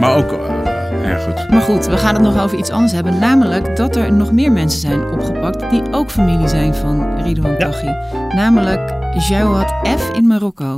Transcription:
0.00 0.20 G2 medium
0.06 0.47 D4 medium
0.06 0.60 G4 medium
0.06 0.60 A#4 medium
0.06 0.60 D5 medium
0.21 0.63 D2 loud
0.48 0.62 A#3 medium
0.48 0.62 D4 medium
0.48 0.63 F4 medium
0.48 0.63 A4 medium
0.65 1.06 F2 loud
0.65 1.05 F4 medium
0.65 1.05 A#4 medium
0.65 1.05 D5 medium
0.65 1.05 F5 loud
0.91 1.05 A#3 medium
0.91 1.05 C#4 medium
0.91 1.05 E4 medium
0.91 1.06 G4 medium
1.07 1.48 E2 medium
1.07 1.35 E4 medium
1.07 1.35 A#4 medium
1.07 1.35 C#5 medium
1.07 1.35 E5 medium
1.37 1.50 F4 medium
1.37 1.50 F5 loud
1.49 1.90 D2 medium
1.49 1.76 G4 medium
1.49 1.91 C#5 medium
1.49 1.90 E5 medium
1.49 1.90 G5 loud
1.76 1.89 A#3 medium
1.76 1.90 D4 medium
1.76 1.90 E4 medium
1.76 1.90 G4 medium
1.91 2.32 C2 loud
1.91 2.18 E4 medium
1.91 2.26 A#4 medium
1.91 2.26 C5 medium
1.91 2.25 E5 medium
2.17 2.31 F2 medium
2.17 2.32 A3 medium
2.17 2.32 C4 medium
2.17 2.32 E4 medium
2.17 2.33 G4 medium
2.33 3.57 F2 medium
2.33 3.01 E4 medium
2.33 3.00 A4 medium
2.33 2.63 C5 medium
2.62 2.76 D5 medium
2.79 2.85 E5 medium
3.02 3.17 A3 medium
3.02 3.17 C4 medium
3.02 3.17 E4 soft
3.02 3.17 G4 medium
3.02 3.20 G5 medium
3.21 3.60 A4 medium
3.21 3.60 C5 medium
3.21 3.60 F5 medium
3.44 3.58 A#3 medium
3.44 3.59 C#4 medium
3.44 3.59 F4 medium
3.44 3.59 G4 medium
3.61 4.84 D#2 medium
3.61 3.91 G4 medium
3.61 3.91 C#5 medium
3.65 4.02 F4 medium
3.91 4.01 C#4 soft
3.91 4.02 G4 medium
3.91 4.71 A#4 medium
4.02 4.27 A#3 medium
4.02 4.28 C#4 medium
4.02 4.28 F4 medium
4.02 4.28 G4 medium
4.45 4.70 A#3 soft
4.45 4.70 C#4 medium
4.45 4.71 F4 soft
4.45 4.71 A4 medium
4.88 6.11 G#1 medium
4.88 5.15 C5 medium
4.92 5.14 D#4 medium
4.92 5.15 G4 medium
5.14 5.69 A#3 medium
5.14 5.70 C4 medium
5.14 5.70 D#4 medium
5.14 5.70 G4 medium
5.19 5.32 D5 medium
5.35 5.61 D#5 medium
5.62 6.14 C5 medium
5.62 6.14 D#5 medium
5.62 6.14 G5 medium
5.72 5.97 A#3 medium
5.72 5.97 C4 medium
5.72 5.98 D#4 medium
5.72 5.98 G4 medium
6.15 7.23 F1 medium
6.15 6.43 G#4 medium
6.15 6.43 A4 medium
6.15 6.45 F5 medium
6.42 6.97 A3 medium
6.42 6.97 C#4 medium
6.42 6.97 D#4 medium
6.42 6.97 F4 medium
6.42 7.24 G#4 medium
6.42 7.25 A4 medium
6.42 7.24 C#5 medium
6.99 7.24 A3 medium
6.99 7.24 C#4 medium
6.99 7.25 D#4 medium
6.99 7.25 F4 medium
7.26 7.41 G#1 medium
7.42 8.65 A#1 medium
7.42 8.09 F4 medium
7.42 8.10 G4 medium
7.42 7.69 D5 medium
7.73 7.85 E5 medium
7.87 8.14 F5 medium
8.11 8.25 C4 medium
8.11 8.25 D4 soft
8.11 8.26 F4 medium
8.11 8.26 G4 medium
8.11 8.28 A5 medium
8.31 8.57 G5 loud
8.53 8.67 A#3 medium
8.53 8.68 D#4 medium
8.53 8.68 E4 medium
8.53 8.68 F#4 medium
8.53 8.71 F5 medium
8.70 9.93 C2 medium
8.70 9.36 G#4 medium
8.70 9.37 A#4 medium
8.70 8.90 E5 loud
8.91 8.97 F5 medium
9.02 9.14 F#5 medium
9.17 9.43 G#5 medium
9.38 9.52 A#3 medium
9.38 9.53 D#4 medium
9.38 9.53 E4 medium
9.38 9.53 G#4 medium
9.46 9.51 C6 loud
9.61 9.97 D#5 medium
9.61 9.97 E5 medium
9.61 10.01 A#5 loud
9.81 9.95 A3 medium
9.81 9.95 C4 medium
9.81 9.95 E4 medium
9.81 9.96 G4 medium
9.97 10.22 F2 medium
9.97 10.22 C5 medium
10.02 10.22 E4 medium
10.02 10.22 A4 medium

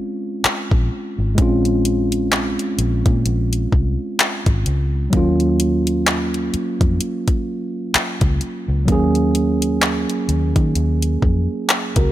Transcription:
0.00 1.33 G#3 medium
0.00 1.34 C4 medium
0.00 1.35 C#4 medium
0.00 1.36 F4 medium
0.45 muted fingered electric bass stroke soft
0.45 clap loud
0.71 0.88 A#1 medium
0.71 kick medium
1.18 1.35 G#1 medium
1.35 2.55 A#1 loud
1.35 5.08 G#3 medium
1.35 5.09 C4 medium
1.35 kick loud
1.35 closed hi-hat medium
1.39 5.10 C#4 medium
1.39 5.11 F4 medium
1.65 closed hi-hat soft
1.85 closed hi-hat medium
2.12 closed hi-hat medium
2.32 clap loud
2.32 closed hi-hat medium
2.59 closed hi-hat soft
2.78 3.02 A#1 medium
2.78 closed hi-hat medium
3.06 3.23 A#2 medium
3.06 kick medium
3.06 closed hi-hat soft
3.26 3.66 A#1 medium
3.26 closed hi-hat medium
3.53 closed hi-hat soft
3.72 3.96 C2 medium
3.72 kick medium
4.19 clap loud
4.19 closed hi-hat medium
4.46 4.63 G#1 medium
4.46 kick medium
4.46 closed hi-hat soft
4.66 5.06 C#2 medium
4.66 closed hi-hat soft
5.10 6.50 D#2 loud
5.10 8.83 F#3 medium
5.10 8.84 A#3 medium
5.10 kick loud
5.10 closed hi-hat medium
5.15 8.85 C#4 medium
5.15 8.86 F4 medium
5.40 closed hi-hat soft
5.60 closed hi-hat medium
5.87 closed hi-hat medium
6.07 clap loud
6.07 closed hi-hat medium
6.34 closed hi-hat soft
6.54 muted fingered electric bass stroke soft
6.54 closed hi-hat medium
6.81 6.98 F2 medium
6.81 kick medium
6.81 closed hi-hat soft
7.01 closed hi-hat medium
7.28 kick medium
7.28 closed hi-hat soft
7.94 muted fingered electric bass stroke soft
7.94 clap loud
7.94 closed hi-hat medium
8.21 8.38 C#2 medium
8.21 kick medium
8.21 closed hi-hat soft
8.41 closed hi-hat soft
8.68 8.85 C#2 medium
8.85 10.05 D#2 medium
8.85 12.12 F#3 medium
8.85 12.12 A#3 medium
8.85 kick loud
8.85 closed hi-hat medium
8.90 12.12 C#4 medium
8.90 11.67 G#4 medium
9.15 closed hi-hat soft
9.35 closed hi-hat medium
9.62 closed hi-hat medium
9.82 clap loud
9.82 closed hi-hat medium
10.10 closed hi-hat soft
10.29 10.52 D#2 medium
10.29 closed hi-hat medium
10.56 10.73 D#3 medium
10.56 kick medium
10.56 closed hi-hat soft
10.75 11.16 D#2 medium
10.75 closed hi-hat medium
11.02 closed hi-hat medium
11.22 11.46 F2 medium
11.22 kick medium
11.69 clap loud
11.69 closed hi-hat medium
11.96 12.12 C#2 medium
11.96 12.12 F#4 medium
11.96 12.12 A#4 medium
11.96 kick medium
11.96 closed hi-hat soft

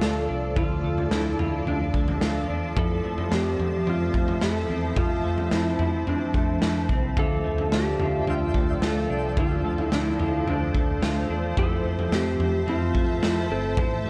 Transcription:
0.00 0.26 D2 medium
0.00 0.55 D3 medium
0.00 7.13 F3 medium
0.00 0.84 A3 medium
0.00 0.28 D4 medium
0.00 0.57 F4 medium
0.00 2.73 A4 medium
0.00 0.58 A4 medium
0.00 2.73 D5 medium
0.00 11.53 A5 medium
0.00 snare medium
0.29 0.56 C2 medium
0.29 1.11 D4 soft
0.56 0.81 D2 medium
0.56 2.76 D3 medium
0.56 1.39 F4 medium
0.56 1.12 F4 medium
0.56 kick medium
0.56 floor tom loud
0.84 1.08 D2 medium
0.84 1.94 A3 medium
0.98 floor tom medium
1.11 1.36 D2 medium
1.11 1.66 D4 medium
1.11 1.68 E4 medium
1.11 snare loud
1.39 1.63 D2 medium
1.39 2.22 F4 medium
1.39 floor tom medium
1.66 1.91 D2 medium
1.66 2.48 D4 medium
1.66 2.46 D4 medium
1.66 floor tom medium
1.94 2.18 D2 medium
1.94 3.04 A3 medium
1.94 kick medium
2.08 floor tom medium
2.21 2.45 D2 medium
2.21 2.77 F4 medium
2.21 snare medium
2.49 2.73 E2 medium
2.49 2.82 D4 soft
2.76 3.01 F2 medium
2.76 4.96 F3 medium
2.76 3.59 E4 medium
2.76 3.34 A4 medium
2.76 7.13 C5 medium
2.76 7.13 E5 medium
2.76 kick loud
2.76 floor tom loud
3.04 3.28 F2 medium
3.04 4.14 A3 medium
3.18 floor tom medium
3.31 3.56 F2 medium
3.31 3.85 C4 medium
3.31 3.89 G4 medium
3.31 snare medium
3.59 3.83 F2 medium
3.59 floor tom medium
3.86 4.11 F2 medium
3.86 4.68 C4 medium
3.86 4.45 F4 medium
3.86 floor tom medium
4.14 4.38 F2 medium
4.14 5.24 A3 medium
4.14 kick medium
4.28 floor tom medium
4.41 4.66 F2 medium
4.41 4.97 E4 medium
4.41 4.99 A4 medium
4.41 snare loud
4.69 4.94 E2 medium
4.69 5.50 C4 medium
4.96 5.21 F2 medium
4.96 7.17 F3 medium
4.96 5.54 F4 medium
4.96 kick loud
4.96 floor tom loud
5.24 5.48 F2 medium
5.24 6.34 A3 medium
5.38 floor tom medium
5.51 5.76 F2 medium
5.51 6.06 C4 soft
5.51 6.09 E4 medium
5.51 snare loud
5.79 6.04 F2 medium
5.79 6.60 E4 medium
5.79 floor tom medium
6.07 6.31 F2 medium
6.07 6.88 C4 medium
6.07 6.86 D4 medium
6.07 floor tom medium
6.34 6.58 F2 medium
6.34 7.44 A3 medium
6.34 kick medium
6.62 6.86 F2 medium
6.62 7.17 E4 medium
6.62 snare loud
6.89 7.14 C2 medium
6.89 7.22 C4 medium
6.89 kick medium
7.16 7.41 D2 medium
7.16 9.36 D3 medium
7.16 13.73 F3 medium
7.16 8.00 F4 medium
7.16 11.53 A4 medium
7.16 7.75 A4 medium
7.16 9.35 D5 medium
7.16 kick loud
7.16 floor tom medium
7.44 7.69 D2 medium
7.44 8.54 A3 medium
7.44 8.80 E5 medium
7.58 floor tom medium
7.64 8.97 G5 medium
7.72 7.96 D2 medium
7.72 8.26 D4 medium
7.72 8.30 G4 medium
7.72 snare loud
7.99 8.23 D2 medium
7.99 8.82 F4 medium
7.99 floor tom medium
8.27 8.51 D2 medium
8.27 9.09 D4 medium
8.27 8.85 F4 medium
8.27 floor tom medium
8.54 8.79 D2 medium
8.54 9.64 A3 medium
8.54 kick medium
8.81 9.06 D2 medium
8.81 9.37 F4 medium
8.81 9.40 A4 medium
8.81 snare medium
9.10 9.37 C2 medium
9.10 9.91 D4 medium
9.37 9.61 D2 medium
9.37 11.57 D3 medium
9.37 10.20 F4 medium
9.37 9.80 F4 medium
9.37 14.09 C5 medium
9.37 kick loud
9.37 floor tom medium
9.64 9.89 D2 medium
9.64 10.74 A3 medium
9.78 9.94 E4 medium
9.78 floor tom medium
9.92 10.16 D2 medium
9.92 10.46 D4 medium
9.92 10.49 E4 medium
9.92 snare loud
10.19 10.44 D2 medium
10.19 11.02 F4 medium
10.19 floor tom medium
10.47 10.71 D2 medium
10.47 11.29 D4 medium
10.47 11.27 D4 medium
10.47 floor tom medium
10.75 10.99 D2 medium
10.75 11.84 A3 medium
10.75 kick medium
11.02 11.26 D2 medium
11.02 11.57 F4 medium
11.02 snare loud
11.29 11.54 E2 medium
11.29 11.63 D4 medium
11.55 11.81 F2 medium
11.55 13.78 F3 medium
11.55 13.22 E4 medium
11.55 12.15 A4 medium
11.55 14.09 E5 medium
11.55 14.09 A5 medium
11.55 kick loud
11.55 floor tom medium
11.84 12.09 F2 medium
11.84 12.94 A3 medium
11.99 floor tom medium
12.11 12.36 F2 medium
12.11 12.67 C4 medium
12.11 12.65 G4 medium
12.11 snare loud
12.39 12.64 F2 medium
12.39 floor tom medium
12.67 12.92 F2 medium
12.67 13.50 C4 medium
12.67 13.47 F4 medium
12.67 floor tom medium
12.94 13.19 F2 medium
12.94 14.05 A3 medium
12.94 kick medium
13.22 13.47 F2 medium
13.22 13.78 E4 medium
13.22 snare medium
13.50 13.74 G1 medium
13.50 14.09 C4 medium
13.50 13.79 A4 medium
13.77 14.02 A1 medium
13.77 14.09 A2 medium
13.77 14.09 E4 medium
13.77 14.09 G4 medium
13.77 14.09 C5 medium
13.77 kick loud
13.77 floor tom loud
14.04 14.09 A1 medium
14.04 14.09 G3 medium

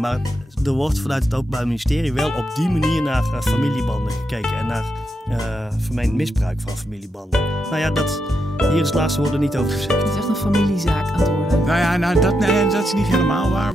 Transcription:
0.00 0.22 G4 medium
0.11 0.38 G1 loud
0.11 cross-stick soft
0.25 cross-stick loud
0.25 shaker medium
0.57 0.83 G1 medium
0.57 kick medium
0.57 shaker soft
0.89 1.16 G2 medium
0.89 kick medium
0.89 shaker medium
1.21 1.74 A1 medium
1.21 kick loud
1.21 shaker soft
1.53 cross-stick medium
1.53 shaker medium
1.86 2.38 A1 medium
1.86 kick loud
1.86 shaker soft
2.06 shaker soft
2.19 2.69 A4 medium
2.19 shaker medium
2.50 shaker soft
2.69 2.96 A1 loud
2.69 2.83 G4 medium
2.82 3.47 C5 medium
2.82 cross-stick loud
2.82 shaker medium
3.14 3.41 A1 loud
3.14 kick medium
3.14 shaker soft
3.46 3.73 A2 loud
3.46 4.44 B4 medium
3.46 kick medium
3.46 shaker medium
3.78 4.32 B1 medium
3.78 shaker soft
4.10 cross-stick medium
4.10 shaker medium
4.43 4.75 G1 medium
4.43 5.36 A4 medium
4.43 shaker soft
4.75 5.02 A1 loud
4.75 shaker medium
5.07 shaker soft
5.27 5.53 A1 medium
5.39 cross-stick loud
5.39 shaker medium
5.71 6.05 A1 medium
5.71 shaker soft
5.91 shaker soft
6.04 6.30 A2 loud
6.04 kick loud
6.04 shaker medium
6.35 6.89 A1 medium
6.35 kick loud
6.35 shaker medium
6.68 cross-stick loud
6.68 shaker medium
7.01 shaker soft
7.32 7.59 G1 loud
7.32 9.88 G3 medium
7.32 8.45 B3 medium
7.32 8.46 G4 medium
7.32 8.46 A4 medium
7.32 7.96 A4 medium
7.32 8.59 B4 medium
7.32 7.96 B4 medium
7.32 8.46 D5 medium
7.32 kick loud
7.32 shaker medium
7.64 8.93 B3 soft
7.64 shaker soft
7.84 8.11 G1 loud
7.97 8.92 D4 medium
7.97 8.61 A4 medium
7.97 8.59 D5 medium
7.97 cross-stick loud
7.97 shaker medium
8.29 8.56 G1 medium
8.29 9.25 D4 medium
8.29 kick medium
8.29 shaker soft
8.60 8.88 G2 loud
8.60 8.90 B3 medium
8.60 8.90 G4 medium
8.60 9.89 A4 medium
8.60 8.90 A4 medium
8.60 9.89 B4 medium
8.60 8.91 D5 medium
8.60 9.90 E5 medium
8.60 kick medium
8.60 shaker medium
8.93 9.46 G1 medium
8.93 9.79 B3 medium
8.93 9.57 B3 medium
8.93 9.24 D4 medium
8.93 9.79 G4 medium
8.93 9.79 A4 medium
8.93 9.80 D5 medium
8.93 shaker medium
9.25 10.54 D4 medium
9.25 10.85 D4 medium
9.25 cross-stick loud
9.25 shaker medium
9.57 9.84 F#1 medium
9.57 10.21 B3 medium
9.57 12.15 G4 medium
9.57 shaker soft
9.89 10.16 G1 medium
9.89 12.15 G3 medium
9.89 11.03 B3 medium
9.89 11.04 G4 medium
9.89 10.54 A4 medium
9.89 11.04 A4 medium
9.89 11.17 B4 medium
9.89 10.54 D5 medium
9.89 11.04 D5 medium
9.89 shaker medium
10.22 11.49 B3 medium
10.22 shaker soft
10.41 10.68 G1 loud
10.54 11.51 D4 medium
10.54 11.18 A4 medium
10.54 10.64 B4 medium
10.54 cross-stick loud
10.54 shaker medium
10.86 11.13 G1 medium
10.86 11.82 D4 medium
10.86 11.80 A4 medium
10.86 kick medium
10.86 shaker soft
11.05 shaker soft
11.18 11.45 G2 medium
11.18 11.47 B3 medium
11.18 11.48 G4 medium
11.18 12.48 A4 medium
11.18 11.48 A4 medium
11.18 12.15 B4 medium
11.18 11.48 D5 medium
11.18 kick medium
11.18 shaker medium
11.50 12.04 A1 medium
11.50 12.23 B3 medium
11.50 12.14 B3 medium
11.50 11.82 D4 medium
11.50 12.16 G4 medium
11.50 12.15 A4 medium
11.50 12.16 D5 medium
11.50 kick medium
11.50 shaker medium
11.82 12.23 D4 medium
11.82 cross-stick medium
11.82 shaker medium
12.15 12.68 A1 loud
12.15 12.47 E3 medium
12.15 12.23 B3 medium
12.15 13.29 E4 medium
12.15 12.47 A4 medium
12.15 13.29 A4 medium
12.15 13.29 E5 medium
12.15 kick medium
12.15 shaker soft
12.22 13.31 C4 medium
12.47 13.72 E3 medium
12.47 13.72 A4 medium
12.47 13.12 A4 medium
12.47 13.09 A4 loud
12.47 shaker medium
12.80 13.72 C4 medium
12.80 shaker soft
12.99 13.25 A1 loud
13.11 13.72 C4 medium
13.11 13.72 A4 medium
13.11 13.72 C5 loud
13.11 cross-stick loud
13.11 shaker medium
13.44 13.70 A1 medium
13.44 13.72 E4 medium
13.44 kick medium
13.44 shaker soft

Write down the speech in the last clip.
Maar er wordt vanuit het Openbaar Ministerie wel op die manier naar familiebanden gekeken. En naar vermeend misbruik van familiebanden. Nou ja, dat, hier is het laatste woord er niet over gezegd. Het is echt een familiezaak aan het worden. Nou ja, nou, dat, nee, dat is niet helemaal waar.